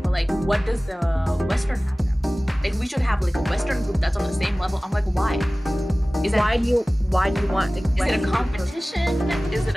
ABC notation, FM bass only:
X:1
M:4/4
L:1/16
Q:"Swing 16ths" 1/4=123
K:Cm
V:1 name="FM bass" clef=bass
F,,,3 F,,,3 F,,, z2 F,,3 F,,,2 C,,2 | C,,3 C,,3 C,, z2 C,,3 C,, z G,,,2 | C,,3 C,,3 C,, z2 C,,3 C,, z G,,,2 | C,,3 C,,3 C,, z2 C,,3 C,, z G,,,2 |
C,,3 C,,3 C,, z2 C,,3 G,,,2 G,,,2 |]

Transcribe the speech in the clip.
But like, what does the Western have now? Like, we should have like a Western group that's on the same level. I'm like, why? Is that why do you why do you want is it a competition? Is it